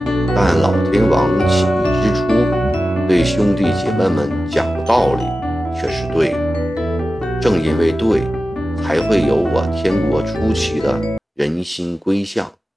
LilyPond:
<<
  \new Staff \with { instrumentName = "Vibraphone" } { \time 5/4 \key e \dorian \tempo 4 = 134 a'8 b'4. cis''4 d''4 e''4 | d''4 e''4 d''4. r4. | e''8. g''8. fis''4. e''8. d''8. b'8 | a'4 g'2. r4 |
e''2 cis''4 a'4 b'8 cis''8 | }
  \new Staff \with { instrumentName = "Clarinet" } { \time 5/4 \key e \dorian fis'1~ fis'4~ | fis'1~ fis'8 r8 | r1 r4 | r1 r4 |
r1 r4 | }
  \new Staff \with { instrumentName = "Grand piano" } { \time 5/4 \key e \dorian d'8 fis'8 e'8 d'8 cis'8 d'8 fis'8 fis'8 d'8 d'8 | d'8 fis'8 e'8 d'8 cis'8 d'8 fis'8 fis'8 d'8 d'8 | e'8 g'8 fis'8 e'8 d'8 e'8 g'8 g'8 d'8 d'8 | e'8 g'8 fis'8 e'8 d'8 e'8 g'8 g'8 d'8 d'8 |
e'8 g'8 fis'8 e'8 d'8 e'8 g'8 g'8 e'8 e'8 | }
  \new Staff \with { instrumentName = "Double bass" } { \clef bass \time 5/4 \key e \dorian b,,4 fis,4 b,,8 r8 fis,4 b,,4 | b,,4 fis,4 b,,8 r8 fis,8 a,8 fis,8 e,8 | e,4 b,,4 e,8 r8 b,,4 e,4 | e,4 b,,4 e,8 r8 b,,4 e,4 |
a,,4 e,4 a,,8 r8 e,4 a,,4 | }
>>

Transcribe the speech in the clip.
但老天王起义之初对兄弟姐妹们讲的道理却是对的。正因为对，才会有我天国初期的人心归向，